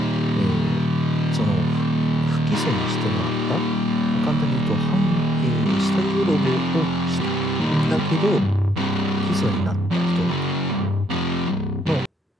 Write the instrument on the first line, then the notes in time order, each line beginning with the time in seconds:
distorted electric guitar
Already playing: D#2 A#2 D#3
2.53 D#2 A#2 D#3
5.66 C2 G2 C3
6.44 F2 C3 F3
7.20 C2 G2 C3
7.60 D#2 A#2 D#3
7.98 G2 D3 G3
8.38 C2 G2
8.77 C2 G2 C3
9.54 C2 G2
9.91 F2 C3 F3
10.30 F#2 C#3 F#3
10.70 C2 G2
11.10 F2 C3 F3
11.48 C2 G2
11.86 C2 G2 C3